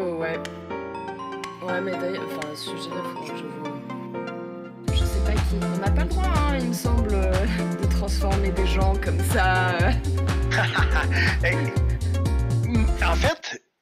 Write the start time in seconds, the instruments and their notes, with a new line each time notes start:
Already playing: analog synth pad F2 F3 A3 E4, synth bell A5
0.20 grand piano F3 E4 A4
0.34 synth pluck D4 D5
0.45 finger snap
0.70 analog synth pad A#2 C#4 G4, grand piano G3 C#4 A#4
0.95 synth bell A#5
1.08 synth pluck G4 G5
1.19 synth bell C6
1.32 synth pluck G4 G5
1.44 synth bell C#6, finger snap
1.68 grand piano G3 C#4 A#4, synth pluck G4 G5, synth bell F6
1.93 grand piano G3 C#4 A#4, synth pluck F4 F5, synth bell F6
2.17 grand piano G3 C#4 A#4, synth bell C#6
2.31 synth pluck C#4 C#5
2.42 synth bell C#6, finger snap
2.66 grand piano G3 C#4 A#4
2.91 analog synth pad C3 G3 A#3 F4, grand piano F3 C4 A#4, synth bell C6
3.04 synth pluck C4 C5
3.16 synth bell A#5
3.28 grand piano F3 C4 A#4, synth pluck F4 F5
3.65 synth pluck D4 D5
3.90 synth pluck C4 C5
4.14 grand piano F3 C4 A#4
4.27 synth pluck F4 F5
4.88 sub bass F2, grand piano F3 C4 E4 A4, analog synth pad F3 C4 E4 A4, kick, closed hi-hat, crash, tambourine, shaker
5.01 synth pluck F4 F5, closed hi-hat, shaker
5.13 sub bass C2, open hi-hat, tambourine, shaker
5.26 synth pluck F4 F5, closed hi-hat, shaker
5.37 kick, snare, clap, closed hi-hat, tambourine, shaker
5.50 sub bass F3, closed hi-hat, shaker
5.61 grand piano F3 C4 E4 A4, synth pluck F4 F5, open hi-hat, tambourine, shaker
5.75 closed hi-hat, shaker
5.86 sub bass F3, synth pluck E4 E5, kick, closed hi-hat, shaker
5.99 closed hi-hat, shaker
6.11 sub bass C2, open hi-hat, tambourine, shaker
6.24 synth pluck D4 D5, closed hi-hat, shaker
6.35 grand piano F3 C4 E4 C5, kick, snare, clap, closed hi-hat, tambourine, shaker
6.49 sub bass F3, closed hi-hat, shaker
6.60 open hi-hat, tambourine, shaker
6.73 closed hi-hat, shaker
6.84 sub bass F2, grand piano F3 C4 E4 G4, kick, closed hi-hat, tambourine, shaker
6.98 synth pluck C4 C5, closed hi-hat, shaker
7.09 sub bass C2, open hi-hat, tambourine, shaker
7.22 synth pluck E4 E5, closed hi-hat, shaker
7.34 kick, snare, clap, closed hi-hat, tambourine, shaker
7.47 sub bass F3, closed hi-hat, shaker
7.58 grand piano F3 C4 E4 A4, synth pluck D4 D5, open hi-hat, tambourine, shaker
7.71 closed hi-hat, shaker
7.83 sub bass F3, synth pluck C4 C5, kick, closed hi-hat, tambourine, shaker
7.96 closed hi-hat, shaker
8.08 sub bass C2, open hi-hat, tambourine, shaker
8.20 synth pluck D4 D5, closed hi-hat, shaker
8.32 grand piano F3 C4 E4 A4, kick, snare, clap, closed hi-hat, tambourine, shaker
8.45 sub bass F3, closed hi-hat, shaker
8.57 sub bass A#1, grand piano G3 C#4 F4 A#4, analog synth pad A#3 C#4 G4, open hi-hat, tambourine, shaker
8.70 closed hi-hat, shaker
8.81 kick, closed hi-hat, tambourine, shaker
8.94 synth pluck G4 G5, closed hi-hat, shaker
9.06 sub bass F2, open hi-hat, tambourine, shaker
9.19 synth pluck G4 G5, closed hi-hat, shaker
9.31 kick, snare, clap, closed hi-hat, tambourine, shaker
9.44 sub bass A#2, closed hi-hat, shaker
9.55 grand piano G3 C#4 F4 A#4, synth pluck G4 G5, open hi-hat, shaker
9.68 closed hi-hat, shaker
9.80 sub bass A#2, synth pluck F4 F5, kick, closed hi-hat, tambourine, shaker
9.93 closed hi-hat, shaker
10.04 sub bass F2, open hi-hat, tambourine, shaker
10.17 synth pluck C#4 C#5, closed hi-hat, shaker
10.29 grand piano G3 C#4 F4 C#5, kick, snare, clap, closed hi-hat, tambourine, shaker
10.42 sub bass A#2, closed hi-hat, shaker
10.53 open hi-hat, tambourine, shaker
10.67 closed hi-hat, shaker
10.78 sub bass A#1, grand piano G3 C#4 F4 A4, kick, closed hi-hat, tambourine, shaker
10.91 synth pluck C4 C5, closed hi-hat, shaker
11.03 sub bass F2, open hi-hat, tambourine, shaker
11.16 synth pluck F4 F5, closed hi-hat, shaker
11.27 kick, snare, clap, closed hi-hat, tambourine, shaker
11.40 sub bass A#2, closed hi-hat, shaker
11.52 grand piano G3 C#4 F4 A#4, synth pluck C#4 C#5, open hi-hat, tambourine, shaker
11.65 closed hi-hat, shaker
11.76 sub bass A#2, synth pluck C4 C5, kick, closed hi-hat, tambourine, shaker
11.90 closed hi-hat, shaker
12.01 sub bass F2, open hi-hat, tambourine, shaker
12.14 synth pluck C#4 C#5, closed hi-hat, shaker
12.25 grand piano G3 C#4 F4 A#4, kick, closed hi-hat, high tom, tambourine, shaker
12.39 sub bass A#2, closed hi-hat, shaker
12.50 mid tom, open hi-hat, tambourine, shaker
12.63 closed hi-hat, floor tom, shaker
12.75 sub bass F1, grand piano F3 C4 E4 A4, analog synth pad F3 C4 E4 A4, kick, crash, tambourine
12.88 synth pluck F4 F5, closed hi-hat, shaker
12.99 sub bass C2, open hi-hat, tambourine, shaker
13.12 synth pluck F4 F5, closed hi-hat, shaker
13.24 kick, snare, clap, closed hi-hat, tambourine, shaker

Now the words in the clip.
ouais, ouais. Ouais, mais d'ailleurs, enfin, à ce sujet-là, faudra que je vois. Je sais pas qui. On n'a pas le droit, hein, il me semble, euh, de transformer des gens comme ça. Eh, mm, en fait,